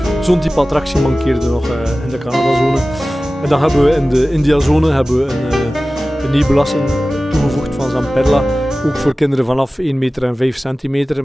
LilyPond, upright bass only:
\new Staff \with { instrumentName = "Upright bass" } { \clef bass \time 4/4 \key b \phrygian \tempo 4 = 131 fis,,2 cis,4 cis,4 | b,,2 fis,4 fis,4 | g,,2 dis,4 dis,4 | c,2 g,4 g,4 |
b,,2 bes,,4 f,4 | }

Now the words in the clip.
zo'n type attractie mankeerde nog uh, in de Canada-zone. En dan hebben we in de India-zone hebben we een, uh, een nieuw belasting toegevoegd van Zamperla. Ook voor kinderen vanaf 1 meter en 5 centimeter.